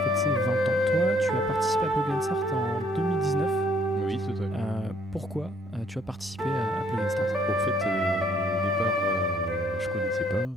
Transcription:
Already playing: cello G2, horsehead fiddle D5
0.36 horsehead fiddle C5
1.28 horsehead fiddle A4
2.02 cello G2
2.10 horsehead fiddle G4
2.42 horsehead fiddle A4
2.80 horsehead fiddle G4
6.01 cello G2
6.39 horsehead fiddle A4
6.97 horsehead fiddle C5
7.34 horsehead fiddle D5
7.81 horsehead fiddle E5
8.21 horsehead fiddle D5
9.51 horsehead fiddle C5
10.02 cello G2

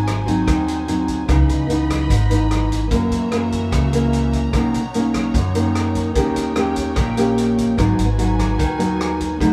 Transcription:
Already playing: upright bass G#1, nylon-string guitar G#2, string section F#4 C5 G#5
0.07 cross-stick, closed hi-hat
0.26 nylon-string guitar F#3 C4 D#4, kick, closed hi-hat
0.47 upright bass D#2, nylon-string guitar D#3, kick, cross-stick, closed hi-hat
0.68 closed hi-hat
0.88 nylon-string guitar F#3 C4 D#4, closed hi-hat
1.08 kick, closed hi-hat
1.28 upright bass C#2, nylon-string guitar C#3 E3 B3 D#4, string section D#5 B5, kick, cross-stick, closed hi-hat
1.49 upright bass C#2, closed hi-hat
1.69 nylon-string guitar E3 B3 D#4, closed hi-hat
1.90 kick, cross-stick, closed hi-hat
2.10 upright bass G#1, nylon-string guitar G#2, kick, closed hi-hat
2.30 nylon-string guitar E3 B3 D#4, closed hi-hat
2.51 cross-stick, closed hi-hat
2.71 kick, closed hi-hat
2.91 nylon-string guitar F#2 E3 A#3 C#4, upright bass F#2, string section F#4 E5 A#5, kick, closed hi-hat
3.11 upright bass F#2, closed hi-hat
3.32 nylon-string guitar E3 A#3 C#4, cross-stick, closed hi-hat
3.52 kick, closed hi-hat
3.72 upright bass C#2, nylon-string guitar C#3, kick, cross-stick, closed hi-hat
3.93 nylon-string guitar E3 A#3 C#4, closed hi-hat
4.13 closed hi-hat
4.33 kick, closed hi-hat
4.52 upright bass B1, nylon-string guitar B2 D#3 A#3 C#4, string section D#4 C#5, kick, cross-stick, closed hi-hat
4.74 upright bass B1, closed hi-hat
4.94 nylon-string guitar D#3 A#3 C#4, closed hi-hat
5.14 kick, cross-stick, closed hi-hat
5.34 upright bass F#2, nylon-string guitar F#2, kick, closed hi-hat
5.55 nylon-string guitar D#3 A#3 C#4, closed hi-hat
5.75 cross-stick, closed hi-hat
5.95 kick, closed hi-hat
6.15 upright bass D#2, nylon-string guitar D#3 A#3 C#4 G4, string section C#5 G5, kick, closed hi-hat
6.36 upright bass D#2, closed hi-hat
6.56 nylon-string guitar A#3 C#4 G4, cross-stick, closed hi-hat
6.76 kick, closed hi-hat
6.96 upright bass A#1, nylon-string guitar A#2, kick, cross-stick, closed hi-hat
7.17 nylon-string guitar A#3 C#4 G4, closed hi-hat
7.38 closed hi-hat
7.58 kick, closed hi-hat
7.77 upright bass G#1, nylon-string guitar G#2 F#3 B3 D#4, string section F#4 B4 G#5, kick, cross-stick, closed hi-hat
7.99 upright bass G#1, closed hi-hat
8.18 nylon-string guitar F#3 B3 D#4, closed hi-hat
8.39 kick, cross-stick, closed hi-hat
8.59 upright bass D#2, nylon-string guitar D#3, kick, closed hi-hat
8.79 nylon-string guitar F#3 B3 D#4, closed hi-hat
9.01 cross-stick, closed hi-hat
9.20 kick, closed hi-hat
9.40 upright bass B1, nylon-string guitar B2 F#3 A3 D#4, string section D#4 B4 A5, kick, closed hi-hat

